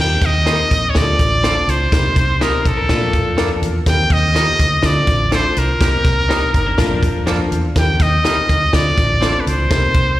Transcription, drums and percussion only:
0.21 kick, snare, closed hi-hat
0.46 snare, closed hi-hat
0.71 kick, closed hi-hat
0.95 kick, snare, closed hi-hat
1.19 kick, closed hi-hat
1.44 snare, closed hi-hat
1.69 closed hi-hat
1.92 kick, snare, closed hi-hat
2.16 kick, snare, closed hi-hat
2.41 snare, closed hi-hat
2.65 kick, closed hi-hat
2.89 kick, snare, closed hi-hat
3.13 kick, closed hi-hat
3.38 snare, closed hi-hat
3.63 closed hi-hat
3.86 kick, snare, closed hi-hat
4.10 kick, snare, closed hi-hat
4.36 snare, closed hi-hat
4.59 kick, closed hi-hat
4.83 kick, snare, closed hi-hat
5.07 kick, closed hi-hat
5.32 snare, closed hi-hat
5.57 closed hi-hat
5.81 kick, snare, closed hi-hat
6.04 kick, snare, closed hi-hat
6.30 snare, closed hi-hat
6.54 kick, closed hi-hat
6.78 kick, snare, closed hi-hat
7.03 kick, closed hi-hat
7.27 snare, closed hi-hat
7.52 closed hi-hat
7.76 kick, snare, closed hi-hat
8.00 kick, snare, closed hi-hat
8.25 snare, closed hi-hat
8.49 kick, closed hi-hat
8.73 kick, snare, closed hi-hat
8.98 kick, closed hi-hat
9.22 snare, closed hi-hat
9.47 closed hi-hat
9.71 kick, snare, closed hi-hat
9.94 kick, closed hi-hat

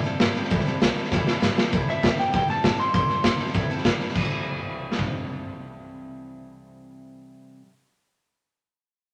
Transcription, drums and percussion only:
0.05 snare
0.20 snare, hi-hat pedal
0.36 snare
0.44 snare
0.51 kick, snare
0.59 snare
0.67 snare
0.82 snare, hi-hat pedal
0.97 snare
1.04 snare
1.12 kick, snare
1.27 snare
1.42 snare, hi-hat pedal
1.58 snare
1.73 kick, snare
1.89 snare
2.03 kick, snare, hi-hat pedal
2.19 snare
2.34 kick, snare
2.50 snare
2.64 kick, snare, hi-hat pedal
2.79 snare
2.94 kick, snare
3.09 snare
3.24 kick, snare, hi-hat pedal
3.39 snare
3.46 snare
3.54 kick, snare
3.70 snare
3.78 snare
3.85 kick, snare, hi-hat pedal
4.00 snare
4.08 snare
4.16 kick, crash
4.92 snare
4.99 kick

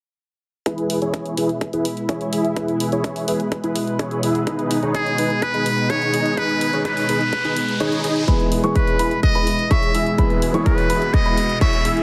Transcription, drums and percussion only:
0.66 kick, closed hi-hat
0.78 closed hi-hat
0.90 open hi-hat
1.02 closed hi-hat
1.14 kick, closed hi-hat
1.26 closed hi-hat
1.37 open hi-hat
1.49 closed hi-hat
1.61 kick, closed hi-hat
1.73 closed hi-hat
1.85 open hi-hat
1.97 closed hi-hat
2.09 kick, closed hi-hat
2.21 closed hi-hat
2.33 open hi-hat
2.45 closed hi-hat
2.56 kick, closed hi-hat
2.68 closed hi-hat
2.80 open hi-hat
2.92 closed hi-hat
3.04 kick, closed hi-hat
3.16 open hi-hat
3.28 open hi-hat
3.40 closed hi-hat
3.52 kick, closed hi-hat
3.64 closed hi-hat
3.76 open hi-hat
3.87 closed hi-hat
3.99 kick, closed hi-hat
4.11 closed hi-hat
4.23 open hi-hat
4.35 closed hi-hat
4.47 kick, closed hi-hat
4.59 closed hi-hat
4.71 open hi-hat
4.83 closed hi-hat
4.95 kick, closed hi-hat
5.06 closed hi-hat
5.18 open hi-hat
5.30 closed hi-hat
5.42 kick, closed hi-hat
5.54 closed hi-hat
5.66 open hi-hat
5.78 closed hi-hat
5.90 kick, closed hi-hat
6.02 closed hi-hat
6.14 open hi-hat
6.26 closed hi-hat
6.37 kick, closed hi-hat
6.49 closed hi-hat
6.61 open hi-hat
6.73 closed hi-hat
6.85 kick, closed hi-hat
6.97 open hi-hat
7.09 open hi-hat
7.33 kick, closed hi-hat
7.45 closed hi-hat
7.57 open hi-hat
7.68 closed hi-hat
7.80 closed hi-hat
7.92 closed hi-hat
8.04 open hi-hat
8.16 closed hi-hat
8.28 kick, closed hi-hat
8.40 closed hi-hat
8.52 open hi-hat
8.64 closed hi-hat
8.76 kick, closed hi-hat
8.87 closed hi-hat
8.99 open hi-hat
9.11 closed hi-hat
9.23 kick, closed hi-hat
9.35 closed hi-hat
9.47 open hi-hat
9.59 closed hi-hat
9.71 kick, closed hi-hat
9.83 closed hi-hat
9.95 open hi-hat
10.06 closed hi-hat
10.18 kick, closed hi-hat
10.30 closed hi-hat
10.42 open hi-hat
10.54 closed hi-hat
10.66 kick, closed hi-hat
10.78 open hi-hat
10.90 open hi-hat
11.02 closed hi-hat
11.14 kick, closed hi-hat
11.26 closed hi-hat
11.37 open hi-hat
11.49 closed hi-hat
11.61 kick, closed hi-hat
11.73 closed hi-hat
11.85 open hi-hat
11.97 closed hi-hat

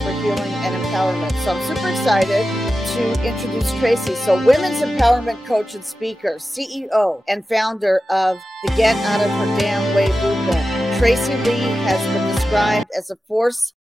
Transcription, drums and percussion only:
0.37 snare, closed hi-hat
1.30 kick, closed hi-hat
2.22 snare, closed hi-hat
2.68 kick
3.15 kick, closed hi-hat
3.61 kick
4.07 snare, closed hi-hat
4.99 kick, snare
8.68 kick, closed hi-hat, crash
9.60 snare, closed hi-hat, tambourine
10.07 kick
10.53 kick, closed hi-hat
10.99 kick
11.45 snare, closed hi-hat, tambourine
12.37 kick, closed hi-hat

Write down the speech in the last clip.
for Healing and Empowerment. So I'm super excited to introduce Tracey. So, women's empowerment coach and speaker, CEO, and founder of the Get Out of Her Damn Way movement. Tracey Lee has been described as a force